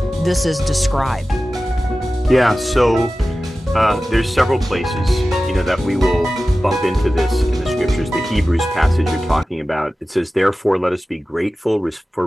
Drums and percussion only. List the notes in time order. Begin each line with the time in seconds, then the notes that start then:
0.13 closed hi-hat
0.25 closed hi-hat
0.35 kick, closed hi-hat
0.59 cross-stick, closed hi-hat
0.71 closed hi-hat
0.83 kick, closed hi-hat
1.06 closed hi-hat
1.19 closed hi-hat
1.30 kick, closed hi-hat
1.53 cross-stick, closed hi-hat
1.66 closed hi-hat
1.78 kick, closed hi-hat
2.02 closed hi-hat
2.13 closed hi-hat
2.25 kick, closed hi-hat
2.49 cross-stick, closed hi-hat
2.61 closed hi-hat
2.72 kick, closed hi-hat
2.97 closed hi-hat
3.09 closed hi-hat
3.20 kick, closed hi-hat
3.44 cross-stick, closed hi-hat
3.55 closed hi-hat
3.66 kick, closed hi-hat
3.90 closed hi-hat
4.02 cross-stick, closed hi-hat
4.14 kick, closed hi-hat
4.38 cross-stick, closed hi-hat
4.49 closed hi-hat
4.60 kick, snare
4.73 high tom
4.84 mid tom
4.96 floor tom
5.07 kick, crash
5.31 cross-stick, closed hi-hat
5.43 closed hi-hat
5.54 kick, closed hi-hat
5.66 cross-stick
5.78 closed hi-hat
5.90 closed hi-hat
6.01 kick, cross-stick, closed hi-hat
6.24 closed hi-hat
6.36 cross-stick, closed hi-hat
6.48 kick, closed hi-hat
6.71 cross-stick, closed hi-hat
6.83 closed hi-hat
6.95 kick, closed hi-hat
7.17 cross-stick, closed hi-hat
7.30 closed hi-hat
7.41 kick, closed hi-hat
7.53 cross-stick
7.65 closed hi-hat
7.77 closed hi-hat
7.88 kick, cross-stick, closed hi-hat
8.12 closed hi-hat
8.24 cross-stick, closed hi-hat
8.35 kick, closed hi-hat
8.59 closed hi-hat
8.71 closed hi-hat
8.82 kick, closed hi-hat
9.07 cross-stick, closed hi-hat
9.18 closed hi-hat
9.30 kick, closed hi-hat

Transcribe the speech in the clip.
this is described. Yeah, so uh, there's several places, you know, that we will bump into this in the scriptures. The Hebrews passage you're talking about, it says, "Therefore, let us be grateful re- for